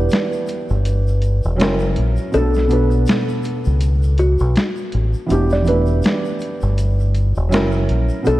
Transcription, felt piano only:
0.00 1.61 E3 medium
0.00 1.61 B3 medium
0.00 1.61 D4 medium
0.00 1.61 G4 medium
1.56 2.23 F#3 medium
1.56 2.24 C#4 medium
1.60 2.25 E4 medium
1.60 2.26 A#4 medium
2.32 2.65 B2 medium
2.32 2.66 B3 medium
2.32 2.67 D4 medium
2.37 2.68 A4 medium
2.67 3.98 B2 medium
2.67 4.00 B3 medium
2.67 4.00 D4 medium
2.73 4.02 B4 medium
5.26 5.61 E3 medium
5.26 5.61 B3 medium
5.26 5.62 D4 medium
5.32 5.63 G4 medium
5.62 6.94 E3 medium
5.62 6.95 B3 medium
5.66 6.96 D4 medium
5.66 6.97 E4 medium
7.49 8.16 F#3 medium
7.49 8.17 C#4 medium
7.49 8.17 E4 medium
7.54 8.18 A#4 loud
8.23 8.39 B2 medium
8.23 8.39 B3 medium
8.23 8.39 D4 medium
8.28 8.39 A4 medium

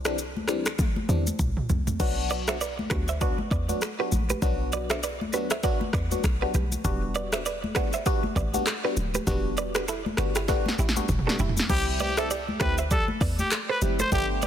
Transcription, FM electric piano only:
0.05 0.17 E3 medium
0.05 0.17 G3 medium
0.05 0.17 C4 medium
0.05 0.18 D4 medium
0.48 0.65 E3 medium
0.48 0.65 G3 medium
0.48 0.65 C4 medium
0.48 0.65 D4 medium
1.09 1.26 E3 medium
1.09 1.26 G3 medium
1.09 1.26 C4 medium
1.09 1.26 D4 medium
2.00 2.56 F#3 medium
2.00 2.56 B3 medium
2.00 2.56 D4 medium
2.00 2.57 F#4 loud
2.90 3.07 F#3 medium
2.90 3.08 B3 medium
2.90 3.08 D4 medium
2.90 3.08 F#4 medium
3.21 3.38 F#3 medium
3.21 3.38 B3 medium
3.21 3.38 D4 medium
3.21 3.38 F#4 loud
3.69 3.81 F#3 medium
3.69 3.81 B3 medium
3.69 3.81 D4 medium
3.69 3.81 F#4 medium
3.99 4.11 F#3 medium
3.99 4.11 B3 medium
3.99 4.12 D4 medium
3.99 4.12 F#4 medium
4.42 4.99 F#3 medium
4.42 4.99 B3 medium
4.42 4.99 D4 medium
4.42 4.99 F#4 loud
5.33 5.50 F#3 medium
5.33 5.50 B3 medium
5.33 5.50 D4 medium
5.33 5.50 F#4 medium
5.63 5.80 F#3 medium
5.63 5.80 B3 medium
5.63 5.80 D4 medium
5.63 5.81 F#4 loud
6.11 6.23 F#3 medium
6.11 6.24 B3 medium
6.11 6.24 D4 medium
6.11 6.24 F#4 medium
6.41 6.54 F#3 medium
6.41 6.54 B3 medium
6.41 6.54 D4 medium
6.41 6.54 F#4 medium
6.84 7.41 G3 medium
6.84 7.41 B3 medium
6.84 7.41 D4 medium
6.84 7.41 F#4 loud
7.75 7.92 G3 medium
7.75 7.92 B3 medium
7.75 7.93 D4 medium
7.75 7.93 F#4 medium
8.06 8.23 G3 medium
8.06 8.23 B3 medium
8.06 8.23 D4 medium
8.06 8.23 F#4 loud
8.54 8.66 G3 medium
8.54 8.66 B3 medium
8.54 8.66 D4 medium
8.54 8.66 F#4 medium
8.84 8.96 G3 medium
8.84 8.96 B3 medium
8.84 8.96 D4 medium
8.84 8.97 F#4 medium
9.27 9.84 G3 medium
9.27 9.84 B3 medium
9.27 9.84 D4 medium
9.27 9.84 F#4 loud
10.18 10.35 G3 medium
10.18 10.35 B3 medium
10.18 10.35 D4 medium
10.18 10.35 F#4 medium
10.48 10.65 G3 medium
10.48 10.65 B3 medium
10.48 10.65 D4 medium
10.48 10.65 F#4 loud
10.96 11.08 G3 medium
10.96 11.08 B3 medium
10.96 11.08 D4 medium
10.96 11.09 F#4 medium
11.26 11.39 G3 medium
11.26 11.39 B3 medium
11.26 11.39 D4 medium
11.26 11.39 F#4 medium
11.69 12.13 G3 medium
11.69 12.13 C4 medium
11.69 12.13 E4 medium
11.69 12.13 G4 loud
12.17 12.30 G3 medium
12.17 12.30 C4 medium
12.17 12.30 E4 medium
12.17 12.30 G4 medium
12.60 12.77 G3 medium
12.60 12.77 C4 medium
12.60 12.77 E4 medium
12.60 12.77 G4 medium
13.82 13.98 G3 medium
13.82 13.99 C4 medium
13.82 13.99 E4 medium
13.82 13.99 G4 medium
14.12 14.47 A3 medium
14.12 14.47 B3 medium
14.12 14.47 D4 medium
14.12 14.47 G4 loud

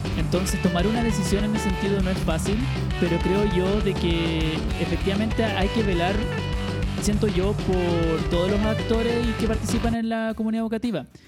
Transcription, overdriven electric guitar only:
0.49 0.63 A4 loud
0.65 0.80 D5 loud
0.81 0.94 B4 medium
0.96 1.10 A4 medium
1.10 1.55 B4 medium
1.56 1.97 A4 medium
2.92 3.07 F#4 loud
3.07 3.21 A4 loud
3.23 4.99 A4 medium
5.32 5.46 B4 medium
5.48 5.63 D5 loud
5.64 5.79 B4 medium
5.81 5.93 A4 medium
5.95 6.33 B4 medium
6.32 6.38 A4 medium
6.38 6.80 B4 medium
7.74 7.88 G4 medium
7.88 8.30 A4 medium
8.33 8.47 B4 medium
8.49 8.64 E5 medium
8.64 8.79 D5 medium
8.79 8.93 B4 medium
8.94 9.10 B4 loud
9.10 9.55 A4 medium

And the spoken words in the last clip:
Entonces tomar una decisión en ese sentido no es fácil, pero creo yo de que efectivamente hay que velar, siento yo, por todos los actores y que participan en la comunidad educativa.